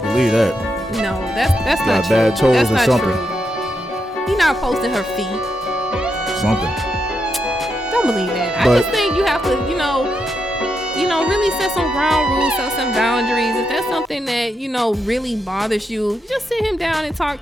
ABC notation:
X:1
M:4/4
L:1/16
Q:"Swing" 1/4=102
K:D
V:1 name="Violin"
c4 z2 e2 g2 a4 g2 | f2 e2 d8- d2 z2 | [K:Bdor] c4 d4 f4 a4 | g4 f4 e4 d3 z |
c4 e4 f4 ^a4 | b4 f4 a4 b3 z |]
V:2 name="Ukulele"
[CEAc]2 [CEc]2 [CEAc]2 [CEc]2 [CEAc]2 [CEc]2 [CEAc]2 [CEc]2 | [DFAc]2 [DFc]2 [DFAc]2 [DFc]2 [DFAc]2 [DFc]2 [DFAc]2 [DFc]2 | [K:Bdor] [DFBc]2 [DFc]2 [DFBc]2 [DFc]2 [DFBc]2 [DFc]2 [DFBc]2 [DFc]2 | [DEGB]2 [DEB]2 [DEGB]2 [DEB]2 [DEGB]2 [DEB]2 [DEGB]2 [DEB]2 |
[CF^Ac]2 [CFc]2 [CFAc]2 [CFc]2 [CFAc]2 [CFc]2 [CFAc]2 [CFc]2 | [DFAB]2 [DFB]2 [DFAB]2 [DFB]2 [DFAB]2 [DFB]2 [DFAB]2 [DFB]2 |]